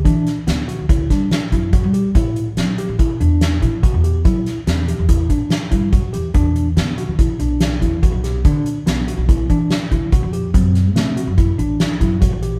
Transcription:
<<
  \new Staff \with { instrumentName = "Tine electric piano" } { \time 5/4 \key a \dorian \tempo 4 = 143 d'4 b8 fis'8 e'8 d'4 e'8 fis'8 g'8 | e'4 c'8 g'8 e'8 d'4 e'8 fis'8 g'8 | e'4 c'8 g'8 e'8 d'4 e'8 fis'8 g'8 | d'4 b8 fis'8 e'8 d'4 e'8 fis'8 g'8 |
d'4 b8 fis'8 e'8 d'4 e'8 fis'8 g'8 | c'4 a8 fis'8 e'8 d'4 e'8 fis'8 g'8 | }
  \new Staff \with { instrumentName = "Upright bass" } { \clef bass \time 5/4 \key a \dorian e8 r8 d,8. d,8. g8 r8 fis,8. g8. | a,4 fis8. a,8 r16 e,4 a,8. e,8. | fis8 r8 e,8. e,8. a,8 r8 g,8 fis,8 e,8 | e,4 d8. e,8 r16 b,,4 e,8. b,,8. |
d8 r8 b,,8. b,,8. e8 r8 d,8. f,8. | fis,4 c8. fis,8 r16 a,,4 fis,8. a,,8. | }
  \new DrumStaff \with { instrumentName = "Drums" } \drummode { \time 5/4 <hh bd>8 <hh sn>8 <hh sn>8 hh8 <hh bd>8 <hh bd sn>8 <hh sn>8 <hh bd>8 <hh bd>8 hh8 | <hh bd>8 hh8 <hh sn>8 hh8 <hh bd>8 hh8 <hh sn>8 <hh bd>8 <hh bd>8 hh8 | <hh bd>8 <hh sn>8 <hh sn>8 hh8 <hh bd>8 <hh bd>8 <hh sn>8 <hh bd>8 <hh bd>8 hh8 | <hh bd>8 hh8 <hh sn>8 hh8 <hh bd>8 hh8 <hh sn>8 <hh bd>8 <hh bd>8 <hh sn>8 |
<hh bd>8 hh8 <hh sn>8 hh8 <hh bd>8 <hh bd>8 <hh sn>8 <hh bd>8 <hh bd>8 hh8 | <hh bd>8 <hh sn>8 <hh sn>8 hh8 <hh bd>8 hh8 <hh sn>8 <hh bd>8 <hh bd>8 hh8 | }
>>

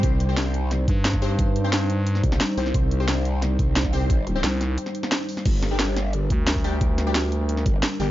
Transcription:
<<
  \new Staff \with { instrumentName = "Synth stab" } { \time 4/4 \key g \minor \tempo 4 = 177 <c' g' c''>8. <c' g' c''>2~ <c' g' c''>8. <c' g' c''>16 r16 | r8. <c' g' c''>16 r2 r8 <c' g' c''>16 r16 | r8. <c' g' c''>2~ <c' g' c''>8. <c' g' c''>16 r16 | r8. <c' g' c''>16 r2. |
r8. <g d' g'>2~ <g d' g'>8. <g d' g'>16 r16 | r8. <g d' g'>16 r2 r8 <g d' g'>16 r16 | }
  \new Staff \with { instrumentName = "Analog synth pad" } { \time 4/4 \key g \minor <g ees' c''>1~ | <g ees' c''>1~ | <g ees' c''>1~ | <g ees' c''>1 |
<g d' bes'>1~ | <g d' bes'>1 | }
  \new Staff \with { instrumentName = "FM bass" } { \clef bass \time 4/4 \key g \minor r2 r8 g,4.~ | g,2~ g,8 r4 c,8 | r1 | r4 c,4 r2 |
r2 r8 d,4.~ | d,2~ d,8 r4 g,,8 | }
  \new Staff \with { instrumentName = "Wobble bass" } { \clef bass \time 4/4 \key g \minor c,2~ c,8 r4. | r2 r8 c,8 r4 | c,2~ c,8 c,4.~ | c,4 r2. |
g,,2~ g,,8 r4. | r2 r8 g,,8 r4 | }
  \new DrumStaff \with { instrumentName = "Drums" } \drummode { \time 4/4 <hh bd>8 hh8 <hh sn>8 hh8 <hh sn>8 <hh bd>8 <hh sn>16 <bd sn>16 hho8 | <hh bd>8 hh8 <hh sn>8 hh8 hh16 sn16 <hh bd>16 sn16 <hh sn>8 hho16 sn16 | <hh bd>8 hh8 <hh sn>8 hh8 <hh sn>8 <hh bd>8 <hh sn>16 <bd sn>16 hho8 | <hh bd>8 hh8 <hh sn>8 <hh sn>8 hh16 sn16 hh16 sn16 <hh sn>8 hho16 sn16 |
<cymc hh bd>8 <hh sn>8 <hh sn>8 <hh sn>8 hh8 <hh bd>8 <hh sn>16 bd16 hho8 | <hh bd>8 <hh sn>8 <hh sn>8 hh8 hh16 sn16 <hh bd>8 <hh sn>8 hho8 | }
>>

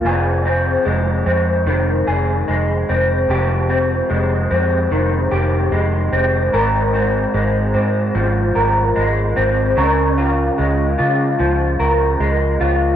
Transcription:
<<
  \new Staff \with { instrumentName = "Clean electric guitar" } { \time 4/4 \key f \minor \tempo 4 = 74 <f, aes'>8 c'8 aes8 c'8 ees8 aes'8 aes8 c'8 | <f, g'>8 c'8 aes8 c'8 ees8 g'8 aes8 c'8 | <aes, bes'>8 c'8 aes8 c'8 f8 bes'8 aes8 c'8 | <des bes'>8 f'8 aes8 f'8 f8 bes'8 aes8 f'8 | }
  \new Staff \with { instrumentName = "Fingered electric bass" } { \clef bass \time 4/4 \key f \minor f,,4 f,,8 f,8 f,,8 f,,8 f,,8 f,,8 | f,,4 f,,8 f,8 f,,8 f,,8 f,,8 f,,8 | aes,,4 aes,,8 aes,8 aes,,8 aes,,8 aes,,8 aes,,8 | des,4 des,8 des8 des,8 des,8 des,8 des,8 | }
>>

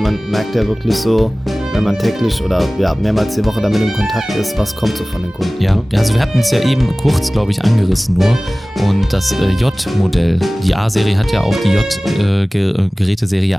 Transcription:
<<
  \new Staff \with { instrumentName = "Violin" } { \time 2/4 \tempo 4 = 107 g'4. r8 | r8 d''16 c''16 ees''16 d''8 c''16 | bes'4. r8 | c''16 d''16 fis''16 g''16 a''16 fis''16 ees''16 d''16 |
c''4. r8 | r8 d''16 c''16 ees''16 d''8 c''16 | bes'4. r8 | r8 d''16 c''16 bes'16 a'8 bes'16 |
c''4. r8 | r2 | bes'8 cis''32 bes'32 cis''8. r8 | }
  \new Staff \with { instrumentName = "Upright piano" } { \time 2/4 r8 <bes d' g'>16 r8. <bes d' g'>16 r16 | r8 <c' ees' g'>16 r8. <c' ees' g'>16 r16 | r8 <c' ees' g'>16 r8. <c' ees' g'>16 r16 | r8 <a d' fis'>16 r8. <a d' fis'>16 r16 |
r8 <a d' a'>16 r8. <a d' fis'>16 r16 | r8 <c' ees' g'>16 r8. <c' ees' g'>16 r16 | r8 <c' ees' g'>16 r8. <c' ees' bes'>16 r16 | r8 <bes d' g'>16 r8. <bes d' g'>16 r16 |
r8 <c' ees' g'>16 r8. <a d' fis'>16 r16 | r8 <bes d' g'>16 r8. <bes d' g'>16 r16 | r8 <bes d' f'>16 r8. <bes d' f'>16 r16 | }
  \new Staff \with { instrumentName = "Upright bass" } { \clef bass \time 2/4 g,,4 bes,,4 | c,4 g,4 | c,4 c,4 | d,4 a,,4 |
d,4 a,,4 | c,4 g,4 | c,4 g,4 | g,,4 d,4 |
c,4 d,4 | g,,8 r8 d,4 | bes,,8 r8 e,4 | }
  \new DrumStaff \with { instrumentName = "Drums" } \drummode { \time 2/4 bd8 sn8 bd8 sn8 | bd8 sn8 bd8 sn8 | bd8 sn8 bd16 sn16 sn8 | bd8 sn8 bd8 sn8 |
bd8 sn8 bd8 sn8 | bd8 sn8 bd8 sn8 | bd8 sn8 bd8 sn8 | bd8 sn8 bd8 sn8 |
bd8 sn8 bd16 sn16 sn8 | bd8 sn16 sn16 bd8 sn8 | bd8 sn8 bd8 sn8 | }
>>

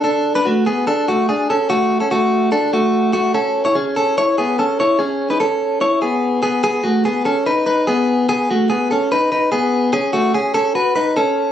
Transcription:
\new Staff \with { instrumentName = "Clean electric guitar" } { \time 4/4 \key a \lydian \tempo 4 = 146 <d' a'>8. <d' b'>16 <a fis'>8 <b gis'>8 <d' a'>8 <a fis'>8 <d' gis'>8 <cis' a'>8 | <a fis'>8. <cis' a'>16 <a fis'>4 <d' a'>8 <a fis'>4 <a fis'>8 | <cis' a'>8. <e' cis''>16 <cis' gis'>8 <cis' a'>8 <e' cis''>8 <b gis'>8 <cis' a'>8 <e' cis''>8 | <cis' gis'>8. <dis' b'>16 <cis' a'>4 <e' cis''>8 <b gis'>4 <b gis'>8 |
<b gis'>8 <a fis'>8 <b gis'>8 <cis' a'>8 <dis' b'>8 <dis' b'>8 <b gis'>4 | <b gis'>8 <a fis'>8 <b gis'>8 <cis' a'>8 <dis' b'>8 <dis' b'>8 <b gis'>4 | <cis' gis'>8 <a fis'>8 <cis' gis'>8 <cis' a'>8 <fis' b'>8 <dis' b'>8 <cis' a'>4 | }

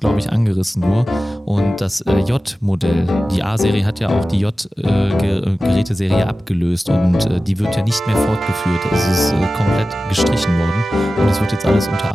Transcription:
<<
  \new Staff \with { instrumentName = "Bandoneon" } { \time 4/4 \key d \minor \tempo 4 = 119 << { r1 | r1 | r1 | r2. e''8 d''8~ |
d''8 f''4 g''4 f''4 f''8 | e''8 d''4 f''8 e''8 d''8 f''8 e''8 | } \\ { r1 | r1 | r1 | r2. r8 <f' a'>8~ |
<f' a'>8 <a' d''>4 d''4 <a' d''>4. | <g' b'>8 <g' b'>4. <g' b'>4. <g' b'>8 | } >> }
  \new Staff \with { instrumentName = "Nylon-string guitar" } { \time 4/4 \key d \minor <d a d' f'>8 r4 <d a d' f'>8 <d a d' f'>8 r8 <d a d' f'>8 r8 | <d g b g'>8 r4 <d g b g'>8 <d g b g'>8 r8 <d g b g'>8 r8 | <b, e g b e'>8 r4 <b, e g b e'>8 <b, e g b e'>8 r8 <b, e g b e'>8 r8 | <e a cis' e'>8 r4 <e a cis' e'>8 <e a cis' e'>8 r8 <e a cis' e'>8 r8 |
<d a d' f'>8 r4 <d a d' f'>8 <d a d' f'>8 r8 <d a d' f'>8 r8 | <d g b g'>8 r4 <d g b g'>8 <d g b g'>8 r8 <d g b g'>8 r8 | }
  \new Staff \with { instrumentName = "Double bass" } { \clef bass \time 4/4 \key d \minor d,8 r4 a,,8 d,8 r8 a,,8 r8 | d,8 r4 d,8 d,8 r8 d,8 d,8 | e,8 r4 b,,8 e,8 r8 b,,8 r8 | a,,8 r4 e,,8 a,,8 r8 e,,8 r8 |
d,8 r4 a,,8 d,8 r8 a,,8 c,8 | d,8 r4 d,8 d,8 r8 d,8 r8 | }
>>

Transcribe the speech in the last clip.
glaube ich, angerissen nur. Und das äh, J-Modell, die A-Serie hat ja auch die J-Geräteserie abgelöst und äh, die wird ja nicht mehr fortgeführt. Es ist äh, komplett gestrichen worden und es wird jetzt alles unter